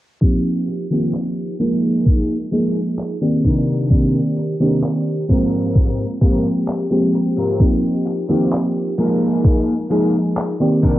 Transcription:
0.21 F3 A#3 C4 D#4 G4, kick, closed hi-hat
0.67 muted clean electric guitar stroke, closed hi-hat
0.91 D#3 F3 A#3 C4 D#4 F4 G4
1.14 clap
1.59 F3 G#3 A#3 D#4 G#4 A#4, closed hi-hat
2.06 kick, closed hi-hat
2.51 F3 G#3 A#3 D#4 G#4, closed hi-hat
2.99 clap, closed hi-hat
3.21 D#3 A#3 C4 G4 D5
3.44 C3 D4 D#4 A#4, kick, closed hi-hat
3.90 D#3 A#3 C4 G4 D5, kick, closed hi-hat
4.37 muted clean electric guitar stroke, closed hi-hat
4.60 C3 D#3 A#3 C4 D4 D#4 G4 A#4 D5
4.83 clap
5.28 G#2 F3 G#3 A#3 C4 F4 G4 A#4, kick, closed hi-hat
5.75 kick, closed hi-hat
6.21 G#2 F3 G#3 A#3 C4 F4 G4 A#4, kick, closed hi-hat
6.68 clap, closed hi-hat
6.90 F3 G#3 A#3 C4 G4
7.13 muted clean electric guitar stroke, closed hi-hat
7.37 G#2 C4 F4 G4 A#4
7.59 F3 A#3 C4 D#4 G4, kick, closed hi-hat
8.05 muted clean electric guitar stroke, closed hi-hat
8.29 D#3 F3 A#3 C4 D#4 F4 G4
8.52 clap, closed hi-hat
8.98 F3 G#3 A#3 D#4 G#4 A#4, closed hi-hat
9.44 kick, closed hi-hat
9.90 F3 G#3 A#3 D#4 G#4, closed hi-hat
10.37 clap, closed hi-hat
10.60 D#3 A#3 C4 G4 D5
10.82 C3 D4 D#4 A#4, kick, closed hi-hat

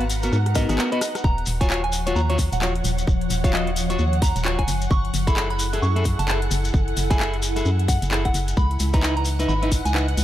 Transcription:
Already playing: G#1 F#4 B4 F#5 A#5
0.01 closed hi-hat
0.10 open hi-hat, shekere
0.22 B3 F#4 A#4, closed hi-hat, shekere
0.32 G#2, cross-stick, swell, shekere
0.46 cross-stick, closed hi-hat
0.55 B3 F#4 A#4 D#5, kick, cross-stick, open hi-hat, shekere
0.69 G#1 B3 F#4 G#4, cross-stick, closed hi-hat, shekere
0.78 B3 F#4 A#4, cross-stick, clap, shekere
0.92 B3 F#4 B4 D#5, closed hi-hat
1.01 cross-stick, open hi-hat, shekere
1.15 cross-stick, closed hi-hat, shekere
1.24 D#1 F3 F#5 A#5, kick, shekere
1.38 closed hi-hat
1.46 D#1, open hi-hat, shekere
1.61 F4 F#4 C#5 G#5, kick, closed hi-hat, shekere
1.70 F4 F#4 C#5 F#5, clap, shekere
1.84 G#5, closed hi-hat
1.92 open hi-hat, shekere
2.06 F4 F#4 C#5, closed hi-hat, shekere
2.16 D#2 A#5, shekere
2.30 F4 F#4 C#5, closed hi-hat
2.39 kick, open hi-hat, shekere
2.52 D#1 F#5, closed hi-hat, shekere
2.62 F4 F#4 C#5, clap, shekere
2.75 closed hi-hat
2.84 D#1, open hi-hat, shekere
2.98 closed hi-hat, shekere
3.07 D#1, kick, shekere
3.21 closed hi-hat
3.30 D#1, open hi-hat, shekere
3.44 F4 F#4 C#5 F5, kick, closed hi-hat, shekere
3.53 F4 F#4 D#5, clap, shekere
3.67 closed hi-hat
3.76 open hi-hat, shekere
3.90 F4 F#4 C#5, closed hi-hat, shekere
3.99 D#2, shekere
4.13 closed hi-hat
4.22 A#5, kick, open hi-hat, shekere
4.36 D#1, closed hi-hat, shekere
4.45 F4 F#4 C#5, clap, shekere
4.59 G#5, kick, closed hi-hat
4.68 F#1 E4, open hi-hat, shekere
4.81 closed hi-hat, shekere
4.86 A4
4.91 F#1 C#6, kick, shekere
5.05 closed hi-hat
5.14 F#1, open hi-hat, shekere
5.27 E4 G#4 A4 B5, kick, closed hi-hat, shekere
5.31 G#5
5.36 E4 G#4 A4, clap, shekere
5.50 B5, closed hi-hat
5.59 open hi-hat, shekere
5.73 E4 G#4 A4, closed hi-hat, shekere
5.82 F#2 C#6, shekere
5.96 E4 G#4 A4, closed hi-hat
6.05 kick, open hi-hat, shekere
6.19 F#1 A5, closed hi-hat, shekere
6.28 E4 G#4 A4, clap, shekere
6.42 closed hi-hat
6.51 F#1, open hi-hat, shekere
6.64 closed hi-hat, shekere
6.74 F#1, kick, shekere
6.88 closed hi-hat
6.97 F#1, open hi-hat, shekere
7.10 E4 G#4 A4 G#5, kick, closed hi-hat, shekere
7.20 E4 G#4 A4, clap, shekere
7.34 closed hi-hat
7.42 open hi-hat, shekere
7.56 E4 G#4 A4, closed hi-hat, shekere
7.65 F#2, shekere
7.79 closed hi-hat
7.88 F#5, kick, open hi-hat, shekere
8.02 F#1, closed hi-hat, shekere
8.11 E4 G#4 A4, clap, shekere
8.25 F#5, kick, closed hi-hat
8.34 F#1, open hi-hat, shekere
8.48 closed hi-hat, shekere
8.57 C#2 F#5 B5, kick, shekere
8.71 closed hi-hat
8.80 C#2 D#5, open hi-hat, shekere
8.93 D#4 E4 B4 A#5, kick, closed hi-hat, shekere
9.02 D#4 E4 B4, clap, shekere
9.09 B5
9.17 A#5, closed hi-hat
9.25 open hi-hat, shekere
9.39 D#4 E4 B4, closed hi-hat, shekere
9.48 G#1 B5, shekere
9.62 D#4 E4 B4, closed hi-hat
9.72 kick, open hi-hat, shekere
9.85 C#2 G#5, closed hi-hat, shekere
9.94 D#4 E4 B4, clap, shekere
10.08 closed hi-hat
10.17 C#2, open hi-hat, shekere

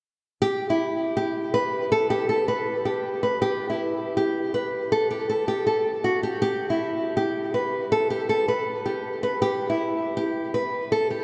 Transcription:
0.42 G4
0.70 E4
1.17 G4
1.54 B4
1.92 A4
2.10 G4
2.29 A4
2.48 B4
2.85 G4
3.23 B4
3.42 G4
3.70 E4
4.17 G4
4.54 B4
4.92 A4
5.11 G4
5.29 A4
5.48 G4
5.67 A4
6.04 F#4
6.23 G4
6.42 G4
6.70 E4
7.17 G4
7.54 B4
7.92 A4
8.10 G4
8.29 A4
8.48 B4
8.86 G4
9.23 B4
9.42 G4
9.70 E4
10.17 G4
10.54 B4
10.92 A4
11.10 G4

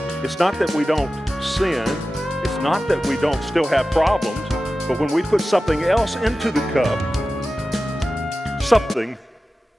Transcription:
Already playing: C#4 F4 F#4 A#4 C#5
0.08 D#2, closed hi-hat
0.24 closed hi-hat
0.37 closed hi-hat, tambourine
0.43 A#4
0.52 D#2, closed hi-hat
0.67 snare, tambourine
0.84 closed hi-hat
0.95 C#2, kick, closed hi-hat, tambourine
1.00 G#4
1.13 closed hi-hat
1.27 C2 C#5, kick, closed hi-hat, tambourine
1.42 closed hi-hat
1.56 A#1, kick, closed hi-hat, tambourine
1.72 snare, closed hi-hat
1.85 A1 C#4 E4 G4 A#4, snare, tambourine
1.93 B4
2.01 closed hi-hat
2.14 F#1 C5, closed hi-hat, tambourine
2.31 closed hi-hat
2.43 G#1 C4 D#4 F#4 A4, kick, closed hi-hat, tambourine
2.53 A#4
2.60 closed hi-hat
2.73 A#4, closed hi-hat, tambourine
2.88 F1, closed hi-hat
3.03 F#1, snare, tambourine
3.19 closed hi-hat
3.32 A#1 G#4, kick, snare, closed hi-hat, tambourine
3.49 closed hi-hat
3.62 C5, closed hi-hat, tambourine
3.77 G#1, closed hi-hat
3.92 G#2, kick, closed hi-hat, tambourine
4.07 kick, closed hi-hat
4.22 snare, tambourine
4.36 G#1, closed hi-hat
4.50 G#1 C4 D#4 F#4 A4 C5, kick, closed hi-hat, tambourine
4.65 F#1, closed hi-hat
4.79 G#1, closed hi-hat, tambourine
4.95 closed hi-hat
5.08 G#4, closed hi-hat, tambourine
5.23 G#1, closed hi-hat
5.39 A4, snare, tambourine
5.54 closed hi-hat
5.67 F#1, kick, open hi-hat, tambourine
5.83 closed hi-hat
5.97 F2, kick, closed hi-hat, tambourine
6.11 C4 A4 D#5, closed hi-hat
6.26 D#2, kick, closed hi-hat, tambourine
6.40 C4 A4 D#5, closed hi-hat
6.55 D2 C#4 E4 F#4 A4, high tom, tambourine
6.84 B1 A3 F#4 C#5, mid tom, tambourine
7.00 floor tom
7.14 C#2 C3 D#4 F4 G#4, kick, closed hi-hat
7.29 closed hi-hat
7.42 D#5, closed hi-hat, tambourine
7.57 G#1, closed hi-hat
7.72 C2, snare, tambourine
7.88 closed hi-hat
8.00 D#2 F5, kick, closed hi-hat, tambourine
8.17 closed hi-hat
8.32 closed hi-hat, tambourine
8.45 C#2, closed hi-hat
8.60 C#3 C#5, kick, closed hi-hat, tambourine
8.75 kick, closed hi-hat
8.90 snare, tambourine

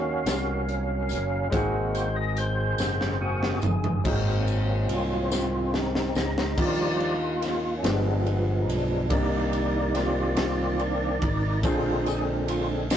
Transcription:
Already playing: D#2 D#3 F#3 A#3 C#4 D#4 F#4 A#4 F5
0.26 C2, snare, closed hi-hat, tambourine
0.69 closed hi-hat
1.09 F#1, closed hi-hat, tambourine
1.50 G#1 G#2 F#3 G#3 A#3 C4 D#4 F#4, kick, closed hi-hat, tambourine
1.54 G#4
1.95 C5, closed hi-hat, tambourine
2.16 D#5
2.37 C5, closed hi-hat
2.78 F#1, snare, tambourine
3.01 snare
3.21 A#3 C4 F#4 G#4
3.43 snare
3.62 F#1, floor tom, tambourine
3.84 floor tom
4.04 G#1 G#2 D#3 F#3 G#3 A#3 C4 D#4 F#4 G#4, kick, crash, tambourine
4.47 ride, tambourine
4.88 C2 C4 F4, ride
5.32 snare, tambourine
5.74 D#4, snare
5.95 snare
6.15 C#2 D#4, snare, tambourine
6.38 snare
6.57 D#2 D#3 F3 G3 A#3 D4 D#4 F4 G4 D5, kick, crash
7.00 ride
7.42 snare, ride
7.77 C#4
7.82 G1 G2 F3 G#3 B3 D4 F4 G4, snare, ride
8.26 B3, ride
8.60 D#4
8.68 B1 D4, ride
9.09 C2 C3 D#3 G3 A#3 C4 D4 D#4 D5, kick, ride
9.14 G4
9.53 ride
9.94 A#3 C4 F4, snare, ride
10.37 snare, ride
10.79 D4, ride
11.21 G#1 D#4, kick, ride
11.63 A#1 A#2 D3 G#3 A#3 C4 D4 F4 G#4, kick, ride, tambourine
12.06 G#4, ride, tambourine
12.48 F4, ride
12.90 F4, snare, ride, tambourine

